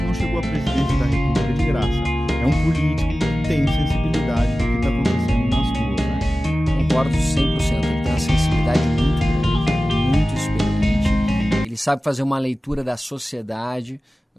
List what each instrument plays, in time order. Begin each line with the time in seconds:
Already playing: fingered electric bass A1, clean electric guitar F2 A3 C4
0.19 fingered electric bass A1, clean electric guitar C4, kick, closed hi-hat
0.43 clean electric guitar A3, snare, closed hi-hat
0.55 snare
0.66 fingered electric bass C2, clean electric guitar F4, snare, open hi-hat
0.78 snare
0.89 fingered electric bass C#2, clean electric guitar C#3, kick, closed hi-hat, crash
1.12 clean electric guitar F4, kick, closed hi-hat
1.25 fingered electric bass C#2
1.35 fingered electric bass G#1, clean electric guitar A#3, snare, closed hi-hat
1.59 fingered electric bass A#1, clean electric guitar F4, kick, closed hi-hat
1.82 fingered electric bass C2, clean electric guitar G#4, kick, closed hi-hat
2.05 fingered electric bass C#2, clean electric guitar F4, closed hi-hat
2.28 fingered electric bass C#2, clean electric guitar A#3, snare, closed hi-hat
2.52 fingered electric bass D#2, clean electric guitar D#3, kick, open hi-hat
2.75 fingered electric bass D#2, clean electric guitar D#3, closed hi-hat
2.98 clean electric guitar C#4, kick, closed hi-hat
3.10 clean electric guitar D#4
3.21 fingered electric bass A#1, clean electric guitar A#3, snare, closed hi-hat
3.44 fingered electric bass G1, clean electric guitar D#4, closed hi-hat
3.67 fingered electric bass C2, clean electric guitar G4, kick, closed hi-hat
3.90 fingered electric bass A#1, clean electric guitar D#4, kick, closed hi-hat
4.14 clean electric guitar A#3, snare, closed hi-hat
4.36 fingered electric bass G#1, clean electric guitar D#4, kick, open hi-hat
4.59 fingered electric bass A#1, clean electric guitar A#2, kick, closed hi-hat
4.82 clean electric guitar C#4, kick, closed hi-hat
4.95 fingered electric bass A#1
5.05 fingered electric bass F2, clean electric guitar G#3, snare, closed hi-hat
5.28 fingered electric bass G#1, clean electric guitar C#4, kick, closed hi-hat
5.52 fingered electric bass A#1, clean electric guitar G#4, kick, closed hi-hat
5.75 fingered electric bass C2, clean electric guitar C#4, closed hi-hat
5.98 fingered electric bass C2, clean electric guitar G#3, snare, closed hi-hat
6.21 fingered electric bass C#2, clean electric guitar C#4, kick, open hi-hat
6.44 fingered electric bass D#2, clean electric guitar D#3, closed hi-hat
6.66 clean electric guitar C#4, kick, snare, closed hi-hat
6.79 fingered electric bass D#2, clean electric guitar D#4
6.90 fingered electric bass A#1, clean electric guitar A#3, snare, closed hi-hat
7.13 fingered electric bass C2, clean electric guitar D#4, kick, closed hi-hat
7.36 fingered electric bass A#1, clean electric guitar G4, kick, closed hi-hat
7.59 fingered electric bass C#2, clean electric guitar D#4, kick, closed hi-hat
7.83 clean electric guitar A#3, snare, closed hi-hat
8.06 fingered electric bass C#2, clean electric guitar C#4, mid tom, open hi-hat
8.17 clean electric guitar D#4, floor tom
8.28 fingered electric bass D#2, clean electric guitar D#3 G4, kick, crash, ride
8.51 clean electric guitar F4, kick, snare, ride
8.64 fingered electric bass D#2
8.75 clean electric guitar A#3, snare, ride
8.98 fingered electric bass C2, clean electric guitar G4, kick, ride
9.21 clean electric guitar F4, kick, ride
9.43 fingered electric bass A#1, clean electric guitar F4, kick, ride
9.55 clean electric guitar G4
9.67 fingered electric bass A#1, clean electric guitar F4, snare, ride
9.90 fingered electric bass G1, clean electric guitar G4, ride
10.13 fingered electric bass G#1, clean electric guitar G#2 D#4, kick, ride
10.36 clean electric guitar C4, snare, ride
10.48 fingered electric bass G#1
10.59 clean electric guitar G#3, snare, ride
10.82 fingered electric bass C2, clean electric guitar D#4, kick, ride
11.05 clean electric guitar C4, kick, ride
11.28 fingered electric bass A#1, clean electric guitar C#4, ride
11.40 clean electric guitar D#4
11.51 fingered electric bass G#1, clean electric guitar C4, snare, ride